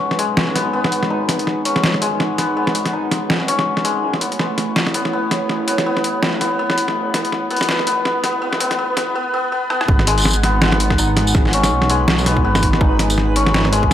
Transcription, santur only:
Already playing: G#3 B3 C#4 D#4
0.19 G#3
0.55 B3
0.73 B3
1.10 D#4
1.65 C#4
2.01 G#3
2.38 B3
2.57 B3
2.93 D#4
3.48 C#4
3.84 G#3
4.21 B3
4.39 B3
4.95 B3
5.13 B3
5.68 B3
5.86 B3
6.41 B3
6.59 B3
7.14 B3
7.51 B3
7.87 B3
8.24 B3
8.42 B3
8.60 B3
8.79 B3
8.97 B3
9.15 B3
9.34 B3
9.52 B3
9.70 B3
10.07 G#3
10.44 B3
10.62 B3
10.99 D#4
11.54 C#4
11.90 G#3
12.27 B3
12.44 B3
12.81 D#4
13.36 C#4
13.72 G#3

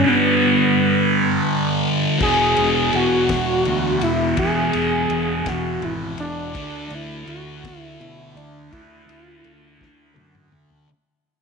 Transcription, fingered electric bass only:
2.20 E1
2.58 E1
2.94 E1
3.66 D2
4.02 E1
4.38 E1
4.74 E1
5.10 E1
5.46 E1
5.82 G#1
6.19 E1
6.55 D2
6.91 D2
7.27 D2
8.00 B2
8.35 D2
8.72 D2
9.09 D2
9.45 D2
9.81 D2
10.17 F#2
10.53 D2

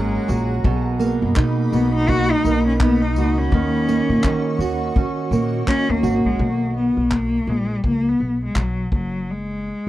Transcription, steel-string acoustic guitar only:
Already playing: F#2 A#3 C#4 F#4
0.28 F#4
0.64 B2
0.99 A#3
1.36 D#4
1.73 F#4
2.09 D#4
2.46 A#3
2.82 D#4
3.18 F#4
3.54 D#3
3.88 A#3
4.25 C#4
4.61 F#4
4.96 C#4
5.33 A#3
5.67 C#4
6.03 F#4

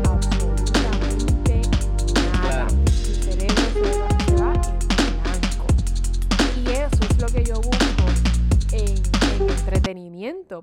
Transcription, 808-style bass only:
Already playing: G1
0.14 G1
1.55 G1
2.34 F1
2.69 C#2
2.87 F1
4.10 C2
4.37 F1
5.79 F1
7.20 F1
7.99 A#1
8.52 G1
9.75 C#2

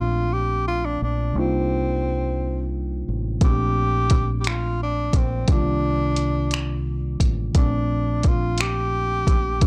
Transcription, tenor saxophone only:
0.00 F4
0.33 G4
0.68 F4
0.85 D4
1.03 D4
1.38 C4
3.44 G4
4.40 G4
4.48 F4
4.83 D4
5.17 C4
5.51 D4
7.57 D4
8.27 F4
8.61 G4

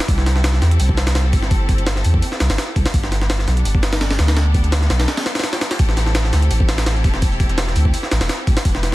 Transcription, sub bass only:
0.08 C2
0.62 E2
0.80 C2
1.33 G1
2.05 E2
2.40 C2
2.50 G1
2.76 C2
2.94 G1
3.47 B1
3.65 G1
4.19 D2
4.90 B1
5.79 A1
6.33 D2
6.51 A1
7.04 E1
7.76 D2
8.12 A1
8.21 E1
8.47 A1
8.65 E1

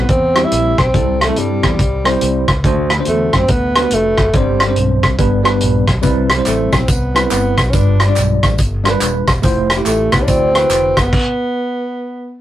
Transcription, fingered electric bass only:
0.09 E2
0.52 A#1
0.78 B1
0.94 C2
1.37 G2
1.64 E2
1.79 C2
2.22 C2
2.49 C#2
2.65 D2
3.08 E2
3.34 F#2
3.49 D2
3.92 F1
4.18 F#1
4.34 G1
4.77 B1
5.03 C2
5.19 G1
5.62 A#1
5.88 B1
6.03 C2
6.46 A1
6.73 B1
6.89 C2
7.32 G1
7.58 B1
7.73 G1
8.17 B1
8.43 A1
8.59 G1
9.02 D#1
9.28 E1
9.44 F1
9.86 A1
10.13 C2
10.28 D2
10.70 F1
10.97 F#1

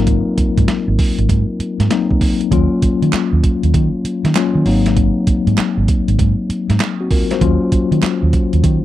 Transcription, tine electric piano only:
Already playing: F#3 A#3 C4 D#4 F4 A#4
1.90 F#3 A#3 C4 D#4
2.51 F#3 A#3 C#4 F4
4.35 F#3 A#3 C#4 F4
4.66 F#3 A#3 C4 D#4
7.01 C4 F#4
7.11 F4 A#4
7.31 F#4 C5
7.41 F#3 A#3 C#4 F4

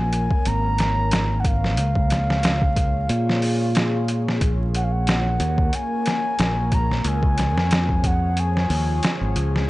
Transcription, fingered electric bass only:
Already playing: A#1
0.46 G#1
1.78 C#2
3.10 A#2
4.41 A#1
5.40 D#2
6.39 A#1
7.05 C#2
7.56 F2
8.70 D#2
9.21 G#1
9.36 C#2

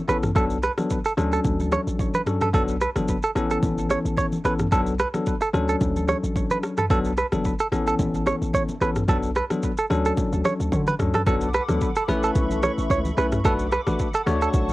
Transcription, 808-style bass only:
0.09 A1
0.36 B1
1.18 D2
1.45 D2
1.87 A1
2.54 B1
2.96 F#1
3.36 A1
3.63 A1
4.05 A1
4.45 A1
4.72 B1
5.54 D2
5.81 D2
6.24 A1
6.90 B1
7.33 F#1
7.72 A1
7.99 A1
8.42 A1
8.81 A1
9.08 B1
9.90 D2
10.33 D2
10.60 D2
10.72 D3
10.99 D2
11.27 B1
11.69 D2
12.09 A1
12.36 B1
12.78 A1
12.90 C#2
13.18 B1
13.45 B1
13.87 A1
14.27 D2
14.54 B1

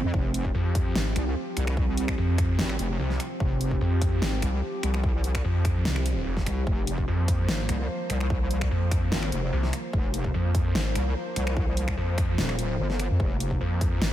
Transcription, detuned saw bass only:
0.55 F2
0.95 G#1
2.18 F2
2.99 C2
3.81 F2
4.22 G#1
5.44 F2
5.85 C2
6.26 F1
7.08 F2
7.48 G#1
8.71 F2
9.53 C2
10.34 F2
10.75 G#1
11.97 F2
13.61 F2
14.02 G#1

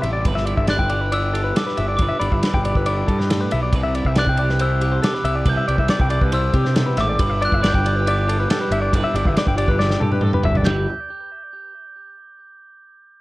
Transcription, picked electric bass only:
0.03 A1
0.25 G1
0.57 G1
0.79 G1
1.78 G1
1.99 G1
2.21 G1
2.32 G1
2.54 G1
2.75 G1
3.08 G2
3.53 B1
3.73 C2
4.05 C2
4.27 C2
5.24 C2
5.46 C2
5.69 C2
5.79 C2
6.00 C2
6.21 C2
6.54 C3
6.97 G#1
7.20 G1
7.53 G1
7.75 G1
8.71 G1
8.93 G1
9.14 G1
9.26 G1
9.47 G1
9.69 G1
10.02 G2
10.45 G1
10.65 G1

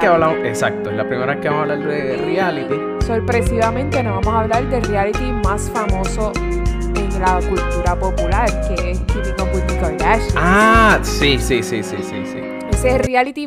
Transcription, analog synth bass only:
3.02 F#1
3.93 G#1
4.23 F1
4.54 G#1
5.14 F1
5.44 F#1
5.90 F#1
6.36 G#1
7.27 A#1
7.56 G#1
7.87 G#1
8.78 A#1
9.09 G#1
9.40 C2
10.00 F#1
10.30 G#1
10.75 G#1
11.21 A#1
12.73 A#1
13.03 A#1

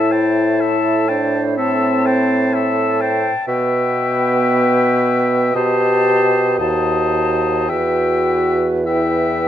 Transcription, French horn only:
Already playing: E4
1.10 D4
1.58 C4
3.48 B3
5.55 G4
6.60 F#4
7.71 F#4
8.86 E4

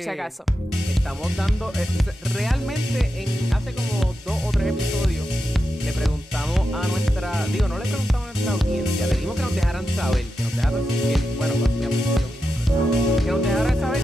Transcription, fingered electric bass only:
0.48 F1
0.72 F2
0.86 F2
0.97 F1
1.23 F2
1.37 F2
1.48 F1
1.74 F2
1.88 F2
2.00 F1
2.25 A#2
2.39 A#2
2.51 A#1
2.76 A#2
2.89 A#2
3.01 A#1
3.26 A#2
3.40 A#2
3.52 A#1
3.77 A#2
3.91 A#2
4.02 A#1
4.28 D#2
4.42 A#1
4.54 D#2
4.79 A#1
4.93 A#1
5.05 D#2
5.30 A#1
5.44 A#1
5.56 D#2
5.81 A#1
5.95 A#1
6.31 A#1
6.45 A#1
6.57 G#1
6.82 G#2
6.96 G#2
7.08 G#1
7.33 G#2
7.47 G#2
7.60 G#1
7.84 G#2
7.98 G#2
8.10 G#1
8.35 G#2
8.49 G#2
8.61 F1
8.86 F2
9.00 F2
9.11 F1
9.36 F2
9.51 F2
9.63 F1
9.88 F2
10.01 F2
10.13 F1
10.39 A#2
10.53 A#2
10.63 A#1
10.89 A#2
11.03 A#2
11.15 A#1
11.40 A#2
11.54 A#2
11.66 A#1
11.91 A#2
12.05 A#2
12.17 A#1
12.42 D#2
12.56 A#1
12.67 D#2
12.92 A#1
13.06 A#1
13.44 A#1
13.57 A#1
13.69 D#2
13.94 A#1

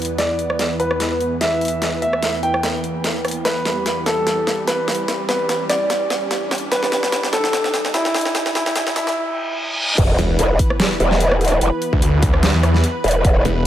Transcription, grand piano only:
Already playing: D5
0.18 D5
0.80 B4
1.41 E5
2.02 E5
2.43 G5
3.45 B4
4.06 A4
4.67 B4
5.29 B4
5.69 D5
6.72 B4
7.33 A4
7.94 E4
8.55 E4
8.96 E4

